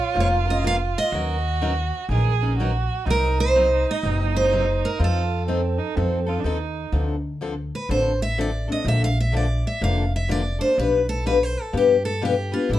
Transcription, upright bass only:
0.16 F1
1.12 D#2
2.09 A#1
3.06 C2
4.03 F#1
5.00 F2
5.97 F2
6.44 D#2
6.92 D2
7.89 A1
8.85 A#1
9.82 F1
10.78 B1
11.73 G2
12.69 A1

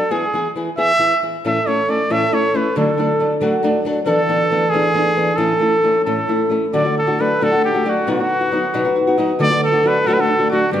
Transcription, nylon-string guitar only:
0.10 E3 B3 E4 G#4
0.34 E3 B3 E4 G#4
0.56 E3 B3 E4 G#4
0.77 E3 B3 E4 G#4
0.99 E3 B3 E4 G#4
1.22 E3 B3 E4 G#4
1.45 A2 E3 A3 C#4 E4 A4
1.67 A3 C#4 E4 A4
1.88 A3 C#4 E4 A4
2.10 A2 E3 A3 C#4 E4 A4
2.31 A3 C#4 E4 A4
2.54 A3 C#4 E4 A4
2.76 D3 F#3 A3 D4 A4
2.98 F#3 A3 D4 A4
3.19 F#3 A3 D4 A4
3.41 D3 F#3 A3 D4 A4
3.63 F#3 A3 D4 A4
3.85 F#3 A3 D4 A4
4.05 E3 B3 D4 A4
4.29 E3 B3 D4 A4
4.50 E3 B3 D4 A4
4.73 E3 B3 D4 G#4
4.94 E3 B3 D4 G#4
5.16 E3 B3 D4 G#4
5.38 A2 E3 A3 C#4 E4 A4
5.60 A3 C#4 E4 A4
5.83 A3 C#4 E4 A4
6.07 A2 E3 A3 C#4 E4 A4
6.28 A3 C#4 E4 A4
6.50 A3 C#4 E4 A4
6.73 D3 F#3 A3 D4 F#4
6.85 A3 D4 F#4
7.07 A3 D4 F#4
7.18 F#3 A3 D4 F#4
7.42 D3 F#3 A3 D4 F#4
7.53 A3 D4 F#4
7.75 A3 D4 F#4
7.84 F#3 A3 D4 F#4
8.07 B2 F#3 B3 D#4 F#4
8.19 B3 D#4 F#4
8.41 B3 D#4 F#4
8.52 F#3 B3 D#4 F#4
8.74 B2 F#3 B3 D#4 F#4
8.85 B3 D#4 F#4
9.07 B3 D#4 F#4
9.18 F#3 B3 D#4 F#4
9.40 D3 F#3 A3 D4 F#4
9.51 A3 D4 F#4
9.72 A3 D4 F#4
9.84 F#3 A3 D4 F#4
10.06 D3 F#3 A3 D4 F#4
10.18 A3 D4 F#4
10.39 A3 D4 F#4
10.52 F#3 A3 D4 F#4
10.73 G2 D3 G3 B3 D4 G4

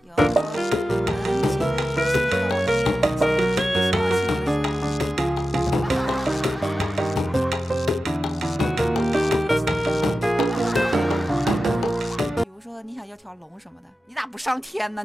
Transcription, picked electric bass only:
0.19 A#1
0.89 A#1
1.43 C#2
2.32 F#2
2.67 C2
2.85 B1
3.75 F#2
4.29 D2
5.18 C#2
5.72 C2
6.62 G2
7.16 F2
8.05 E2
8.59 D#2
9.50 A#1
10.03 A#1
10.92 F2
11.29 C2
11.46 A#1
12.37 F2

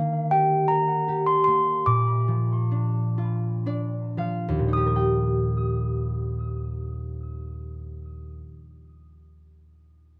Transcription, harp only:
Already playing: D#3 A#3 F4
0.31 G4
0.70 A#4
1.08 G4
1.47 A#3
1.86 A#2
2.28 F3
2.71 D4
3.18 F4
3.66 D4 D5
4.17 F3 F5
4.48 D#2
4.59 A#2
4.68 D#4
4.77 G4
4.86 A#4
4.96 G5

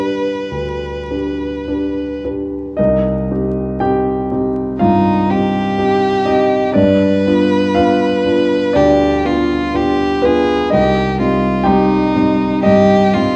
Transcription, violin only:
Already playing: B4
4.80 D#4
5.30 G4
6.76 B4
8.76 G4
9.25 F4
9.76 G4
10.25 G#4
10.74 G4
11.21 F4
11.66 D#4
12.63 G4
13.14 F4

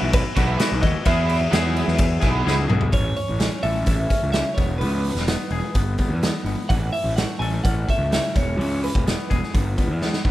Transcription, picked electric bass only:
0.02 B1
0.37 B1
0.72 B1
0.83 D#2
1.06 E2
1.52 E2
1.88 E2
2.23 B1
2.46 C#2
2.69 B1
2.93 A1
3.29 A1
3.64 A1
3.87 A1
4.23 C#2
4.57 E1
4.80 C#2
5.15 E1
5.51 E1
5.75 G1
6.08 E2
6.44 G1
6.70 A1
7.04 A1
7.40 A1
7.65 A1
7.98 C#2
8.36 E1
8.57 C#2
8.95 E1
9.31 E1
9.54 G1
9.87 E2
10.25 G1

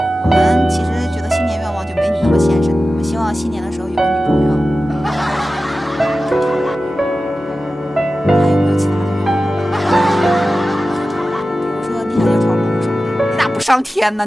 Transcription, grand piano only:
Already playing: F#2 C#3 E3 A3 B3 E4 F#4 A4 B4 C#5 E5
0.00 F#5
0.24 E2 E3
0.29 G3 D4 D5 F#5
0.36 F#4
1.31 E5
1.97 D5
2.22 D#2 D#3
2.27 F3 C#4 A#4
2.32 G4
3.98 C#5 F#5
4.26 D2 D3 E3
4.30 C#4 F#4
6.00 E5
6.31 F#4 B4
6.99 C#5
7.96 E5
8.24 G2 D3 F3 B3
8.28 A4 B4 F5
9.26 G5
9.89 F3 G3 C#4 B4
9.93 A5
10.23 B4 F5
12.15 A2 E3
12.20 F#3 C#4
12.26 B4
13.19 C#5

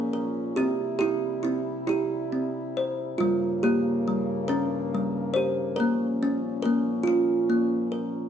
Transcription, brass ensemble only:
Already playing: A#2 F3 C#4
0.57 C3 G3 E4
3.18 G2 C#3 A#3
5.79 A#2 F3 C#4

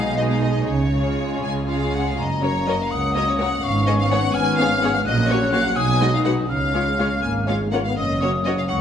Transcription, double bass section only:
Already playing: B1
0.67 C#2
1.43 C#2
2.18 F#1
2.90 C#2
3.63 G#1
4.34 G#1
5.05 A#1
5.77 B1
6.48 C#2
7.22 G#1
7.97 F#1
8.70 C#2

